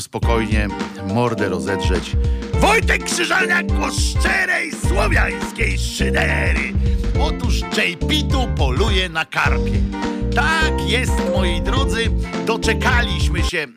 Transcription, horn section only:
0.22 0.43 D4 medium
0.22 0.43 G4 medium
0.22 0.43 A#4 medium
0.69 0.84 D4 medium
0.69 0.84 G4 medium
0.69 0.84 A#4 medium
1.67 1.87 C4 medium
1.67 1.87 E4 medium
1.67 1.87 A#4 medium
2.53 2.73 E4 medium
2.53 2.73 F4 medium
2.53 2.74 A4 medium
3.00 3.15 E4 medium
3.00 3.15 F4 medium
3.00 3.15 A4 medium
3.69 3.89 D4 medium
3.69 3.89 G4 medium
3.69 3.89 C5 medium
4.15 4.30 D4 medium
4.15 4.30 G4 medium
4.15 4.30 C5 medium
4.84 5.04 D4 medium
4.84 5.04 G4 medium
4.84 5.04 A#4 medium
5.31 5.46 D4 medium
5.31 5.46 G4 medium
5.31 5.46 A#4 medium
6.28 6.48 C4 medium
6.28 6.49 E4 medium
6.28 6.49 A#4 medium
7.15 7.35 E4 medium
7.15 7.35 F4 medium
7.15 7.35 A4 medium
7.61 7.76 E4 medium
7.61 7.76 F4 medium
7.61 7.76 A4 medium
8.30 8.50 D4 medium
8.30 8.50 G4 medium
8.30 8.51 C5 medium
8.76 8.91 D4 medium
8.76 8.92 G4 medium
8.76 8.92 C5 medium
9.92 10.07 D4 medium
9.92 10.07 G4 medium
9.92 10.07 A#4 medium
10.50 10.65 D4 medium
10.50 10.65 G4 medium
10.50 10.60 A#4 medium
10.61 10.81 C4 medium
10.61 10.81 E4 medium
10.61 10.81 A#4 medium
11.07 11.22 C4 medium
11.07 11.22 E4 medium
11.07 11.23 A#4 medium
11.36 11.51 C4 medium
11.36 11.51 E4 medium
11.36 11.51 A#4 medium
11.65 11.80 C4 medium
11.65 11.80 E4 medium
11.65 11.80 A#4 medium
12.23 12.38 E4 medium
12.23 12.38 F4 medium
12.23 12.38 A4 medium
12.80 12.90 D4 medium
12.80 12.91 G4 medium
12.80 12.91 C5 medium
12.91 13.12 D4 medium
12.91 13.12 G4 medium
12.91 13.12 C5 medium
13.38 13.49 D4 medium
13.38 13.49 G4 medium
13.38 13.49 C5 medium

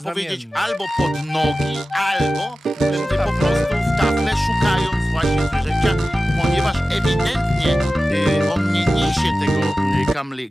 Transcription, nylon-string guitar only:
0.99 1.14 D4 medium
0.99 1.15 G4 medium
0.99 1.15 A#4 medium
1.43 1.49 D4 medium
1.43 1.49 G4 medium
1.43 1.49 A#4 medium
1.59 1.80 D4 medium
1.59 1.80 G4 medium
1.59 1.81 A#4 medium
2.20 2.36 D4 medium
2.20 2.36 G4 medium
2.20 2.36 A#4 medium
2.65 2.71 D4 medium
2.65 2.71 G4 medium
2.65 2.71 A#4 medium
2.80 3.02 D4 medium
2.80 3.02 G4 medium
2.80 3.02 A#4 medium
3.41 3.62 D4 medium
3.41 3.62 G4 medium
3.41 3.63 A#4 medium
4.02 4.23 D4 medium
4.02 4.23 G4 medium
4.02 4.23 A#4 medium
4.62 4.83 D4 medium
4.62 4.83 G4 medium
4.62 4.84 A#4 medium
5.23 5.44 D4 medium
5.23 5.44 G4 medium
5.23 5.45 A#4 medium
5.83 6.05 C4 medium
5.83 6.05 F4 medium
5.83 6.05 A4 medium
6.44 6.65 C4 medium
6.44 6.65 F4 medium
6.44 6.65 C5 medium
7.04 7.26 C4 medium
7.04 7.26 F4 medium
7.04 7.26 A4 medium
7.64 7.86 C4 medium
7.64 7.86 F4 medium
7.64 7.87 C5 medium
8.26 8.47 D#4 medium
8.26 8.47 G4 medium
8.26 8.48 A#4 medium
8.87 9.08 D#4 medium
8.87 9.08 G4 medium
8.87 9.08 A#4 medium
9.47 9.68 D#4 medium
9.47 9.69 G4 medium
9.47 9.69 A#4 medium
10.08 10.14 D#4 medium
10.08 10.14 G4 medium
10.08 10.14 A#4 medium

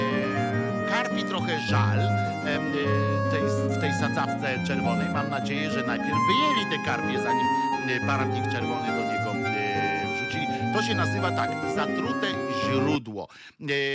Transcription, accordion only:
0.10 0.25 D5 medium
0.22 0.36 D#5 medium
0.35 0.50 F5 medium
0.52 1.35 D#5 medium
1.39 1.52 G5 medium
1.52 1.93 G#5 medium
1.97 2.56 F5 medium
2.54 2.84 D#5 medium
2.84 3.66 C#5 medium
3.70 3.85 F5 medium
3.83 4.24 G#5 loud
4.27 4.34 F5 medium
4.41 4.86 G5 medium
4.85 5.12 F5 loud
5.15 5.28 C#5 medium
5.30 5.42 F5 medium
5.55 6.01 D#5 medium
5.99 6.13 G#5 medium
6.12 6.58 C6 loud
6.57 7.11 G#5 loud
7.15 7.28 G#5 loud
7.28 7.73 A#5 loud
7.72 8.26 G#5 loud
8.30 8.44 G5 medium
8.43 8.57 G#5 medium
8.60 8.89 G5 loud
8.87 9.47 F5 medium
9.44 10.56 G5 loud
10.60 10.74 G5 medium
10.73 11.19 G#5 loud
11.17 11.72 F5 medium
11.76 12.05 D#5 medium
12.05 12.87 C#5 medium
12.90 12.96 F5 medium

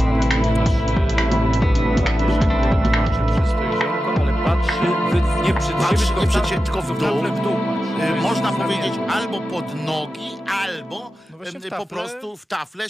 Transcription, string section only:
0.00 3.34 C3 medium
0.00 3.34 G3 medium
0.00 6.84 A3 medium
0.00 1.61 E4 medium
0.00 6.84 B4 medium
1.62 3.36 D4 medium
3.37 6.84 D3 medium
3.37 6.84 F3 medium
3.37 6.84 F4 medium
6.88 10.95 C3 medium
6.88 10.95 G3 medium
6.88 10.95 A3 medium
6.88 10.94 B3 medium
6.88 10.95 E4 medium

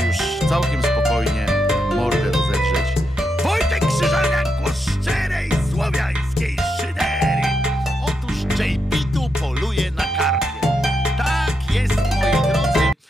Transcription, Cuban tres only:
0.00 0.19 E5 medium
0.20 0.41 G4 medium
0.41 0.62 C5 medium
0.63 0.83 E5 loud
0.84 1.05 D5 medium
1.05 1.26 F5 loud
1.26 1.47 E5 loud
1.48 1.68 D5 medium
1.69 1.90 C5 medium
1.91 2.11 F4 medium
2.12 2.33 A4 medium
2.33 2.54 C5 loud
2.55 2.75 B4 medium
2.76 2.89 E5 loud
3.18 3.58 D5 medium
3.61 3.81 E5 loud
3.82 4.03 C5 medium
4.03 4.42 D5 loud
4.45 4.66 E5 medium
6.58 6.98 F5 loud
7.00 7.21 G5 loud
7.22 7.43 F5 medium
7.44 7.83 G5 loud
7.86 8.07 A5 loud
9.99 10.39 G5 loud
10.42 10.62 A5 loud
10.63 10.83 F5 medium
10.84 11.23 G5 loud
11.26 11.39 A5 loud
11.98 12.04 E5 medium
12.05 12.11 F5 medium
12.11 12.22 G5 loud
12.23 12.33 D5 medium
12.33 12.43 C5 medium
12.44 12.54 D5 medium
12.54 12.64 E5 loud
12.64 12.75 F5 loud
12.74 12.89 C5 medium
12.74 12.89 E5 medium
12.74 12.89 G5 medium

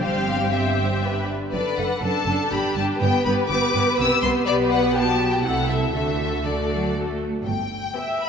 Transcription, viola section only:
0.02 0.52 C4 soft
0.02 0.52 C5 soft
0.53 1.02 C4 soft
0.53 1.02 C5 soft
1.03 1.33 D4 soft
1.03 1.33 B4 soft
1.53 1.76 D4 soft
1.53 1.76 A4 soft
1.77 2.01 D4 soft
1.77 2.01 A4 soft
2.02 2.26 D4 soft
2.02 2.26 A4 soft
2.27 2.51 D4 soft
2.27 2.51 A4 soft
2.52 2.75 D4 soft
2.52 2.75 G4 soft
2.76 3.00 D4 soft
2.76 2.99 G4 soft
3.01 3.24 B3 soft
3.01 3.24 G4 soft
3.25 3.48 B3 soft
3.25 3.48 G4 soft
3.49 3.72 B3 soft
3.49 3.73 G4 soft
3.73 3.97 B3 medium
3.73 3.97 G4 soft
3.98 4.21 B3 soft
3.98 4.20 G4 soft
4.22 4.45 B3 soft
4.22 4.45 G4 soft
4.46 5.40 B3 medium
4.46 4.92 G4 medium
4.95 5.44 F#4 soft
5.44 5.93 A3 soft
5.44 5.93 E4 soft
5.95 6.44 A3 soft
5.95 6.44 F#4 soft
6.45 7.24 A3 soft
6.45 7.24 F#4 soft
7.96 8.28 E5 medium

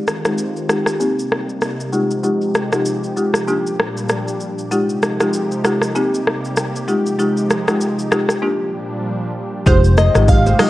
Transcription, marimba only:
0.00 0.21 G#3 medium
0.00 0.21 D#4 medium
0.00 0.21 F4 medium
0.00 0.21 G4 medium
0.25 0.66 G#3 medium
0.25 0.66 D#4 medium
0.25 0.66 F4 medium
0.25 0.67 G4 medium
0.69 0.98 G#3 medium
0.69 0.98 D#4 medium
0.69 0.98 F4 medium
0.69 0.99 G4 medium
1.00 1.93 A#3 medium
1.00 1.93 C4 medium
1.00 1.92 D#4 medium
1.00 1.92 G4 loud
1.93 2.22 G#3 medium
1.93 2.22 D#4 medium
1.93 2.22 F4 medium
1.93 2.22 G4 loud
2.24 2.69 G#3 medium
2.24 2.69 D#4 medium
2.24 2.69 F4 medium
2.24 2.69 G4 loud
2.73 3.14 G#3 medium
2.73 3.14 D#4 medium
2.73 3.14 F4 medium
2.73 3.14 G4 medium
3.17 3.46 G#3 medium
3.17 3.46 D#4 medium
3.17 3.46 F4 medium
3.17 3.46 G4 medium
3.47 4.63 A#3 medium
3.47 4.63 D4 medium
3.47 4.63 F4 medium
3.47 4.63 G4 medium
4.71 5.16 G#3 medium
4.71 5.16 D#4 medium
4.71 5.16 F4 medium
4.71 5.16 G4 medium
5.20 5.61 G#3 medium
5.20 5.61 D#4 medium
5.20 5.61 F4 medium
5.20 5.61 G4 medium
5.64 5.93 G#3 medium
5.64 5.93 D#4 medium
5.64 5.93 F4 medium
5.64 5.93 G4 medium
5.95 6.88 A#3 medium
5.95 6.88 C4 medium
5.95 6.87 D#4 medium
5.95 6.87 G4 loud
6.88 7.17 G#3 medium
6.88 7.17 D#4 medium
6.88 7.17 F4 medium
6.88 7.17 G4 loud
7.19 7.63 G#3 medium
7.19 7.64 D#4 medium
7.19 7.64 F4 medium
7.19 7.64 G4 medium
7.68 8.09 G#3 medium
7.68 8.09 D#4 medium
7.68 8.09 F4 medium
7.68 8.09 G4 medium
8.11 8.40 G#3 medium
8.11 8.41 D#4 medium
8.11 8.41 F4 medium
8.11 8.41 G4 medium
8.42 9.58 A#3 medium
8.42 9.58 D4 medium
8.42 9.58 F4 medium
8.42 9.58 G4 medium
9.66 10.11 G#3 medium
9.66 10.11 D#4 medium
9.66 10.11 F4 medium
9.66 10.11 G4 loud
10.15 10.56 G#3 medium
10.15 10.56 D#4 medium
10.15 10.56 F4 medium
10.15 10.56 G4 medium
10.59 10.70 G#3 medium
10.59 10.70 D#4 medium
10.59 10.70 F4 medium
10.59 10.70 G4 medium

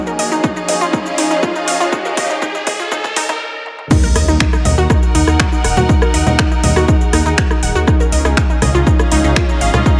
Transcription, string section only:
0.00 3.41 C#4 medium
0.00 0.88 D#4 medium
0.00 3.41 G#4 medium
0.00 0.65 A#4 medium
0.00 3.41 D#5 medium
0.21 3.41 F5 medium
3.91 9.40 D#4 medium
4.32 8.91 A#4 medium
4.53 7.88 F#5 medium
7.88 10.00 C#4 medium
8.02 10.00 G#4 medium
8.50 10.00 D#5 medium
8.65 10.00 F5 medium

